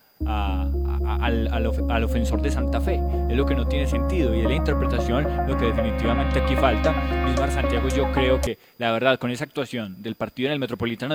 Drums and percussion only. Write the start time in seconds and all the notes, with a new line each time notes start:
1.00 closed hi-hat
1.53 closed hi-hat
2.06 closed hi-hat
2.59 closed hi-hat
3.12 closed hi-hat
3.65 closed hi-hat
4.18 closed hi-hat
4.72 closed hi-hat
5.25 closed hi-hat
5.78 closed hi-hat
6.31 closed hi-hat
6.84 closed hi-hat
7.37 closed hi-hat
7.90 closed hi-hat
8.43 closed hi-hat